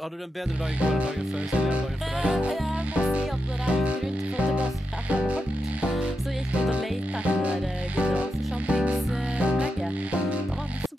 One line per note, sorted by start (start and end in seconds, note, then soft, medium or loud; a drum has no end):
0.46 1.03 C2 medium
0.46 high conga soft
0.46 long guiro medium
0.80 1.06 C4 medium
0.80 1.06 D#4 medium
0.80 1.06 G4 medium
0.80 high conga medium
0.80 short guiro medium
1.00 short guiro medium
1.16 1.45 G2 medium
1.16 high conga soft
1.16 long guiro medium
1.52 1.81 C2 medium
1.52 1.78 C4 medium
1.52 1.78 D#4 medium
1.52 1.78 G4 medium
1.52 high conga medium
1.52 short guiro medium
1.71 short guiro medium
1.88 2.46 G1 medium
1.88 high conga soft
1.88 long guiro medium
2.24 2.49 B3 medium
2.24 2.49 D4 medium
2.24 2.49 G4 medium
2.24 high conga medium
2.24 short guiro medium
2.43 short guiro medium
2.60 2.89 D2 medium
2.60 high conga soft
2.60 long guiro medium
2.96 3.25 G1 medium
2.96 3.21 B3 medium
2.96 3.21 D4 medium
2.96 3.21 G4 medium
2.96 high conga medium
2.96 short guiro medium
3.14 short guiro medium
3.32 3.89 C2 medium
3.32 high conga soft
3.32 long guiro medium
3.67 3.93 C4 medium
3.67 3.93 D#4 medium
3.67 3.93 G4 medium
3.67 high conga medium
3.67 short guiro medium
3.86 short guiro medium
4.03 4.32 G2 medium
4.03 high conga soft
4.03 long guiro medium
4.38 4.68 C2 medium
4.38 4.64 C4 medium
4.38 4.64 D#4 medium
4.38 4.64 G4 medium
4.38 high conga medium
4.38 short guiro medium
4.57 short guiro medium
4.74 5.32 G1 medium
4.74 high conga soft
4.74 long guiro medium
5.09 5.35 B3 medium
5.09 5.36 D4 medium
5.09 5.36 G4 medium
5.09 high conga medium
5.09 short guiro medium
5.29 short guiro medium
5.46 5.75 D2 medium
5.46 high conga soft
5.46 long guiro medium
5.82 6.11 G1 medium
5.82 6.08 B3 medium
5.82 6.08 D4 medium
5.82 6.08 F4 medium
5.82 high conga medium
5.82 short guiro medium
6.01 short guiro medium
6.18 6.76 C2 medium
6.18 high conga soft
6.18 long guiro medium
6.54 6.79 C4 medium
6.54 6.80 D#4 medium
6.54 6.80 G4 medium
6.54 high conga medium
6.54 short guiro medium
6.72 short guiro medium
6.90 7.19 G2 medium
6.90 high conga soft
6.90 long guiro medium
7.25 7.64 G2 medium
7.25 7.51 C4 medium
7.25 7.51 D#4 medium
7.25 7.51 G4 medium
7.25 high conga medium
7.25 short guiro medium
7.44 short guiro medium
7.61 8.19 G1 medium
7.61 high conga soft
7.61 long guiro medium
7.97 8.23 B3 medium
7.97 8.23 D4 medium
7.97 8.23 G4 medium
7.97 high conga medium
7.97 short guiro medium
8.15 short guiro medium
8.33 8.62 D2 medium
8.33 high conga soft
8.33 long guiro medium
8.69 9.07 D2 medium
8.69 8.94 B3 medium
8.69 8.94 D4 medium
8.69 8.94 G4 medium
8.69 high conga medium
8.69 short guiro medium
8.87 short guiro medium
9.04 9.63 C2 medium
9.04 high conga soft
9.04 long guiro medium
9.40 9.66 C4 medium
9.40 9.66 D#4 medium
9.40 9.66 G4 medium
9.40 high conga medium
9.40 short guiro medium
9.60 short guiro medium
9.76 10.06 G2 loud
9.76 high conga soft
9.76 long guiro medium
10.12 10.50 G2 medium
10.12 10.38 C4 medium
10.12 10.38 D#4 medium
10.12 10.38 F4 medium
10.12 high conga medium
10.12 short guiro medium
10.31 short guiro medium
10.49 10.86 G1 medium
10.49 high conga soft
10.49 long guiro medium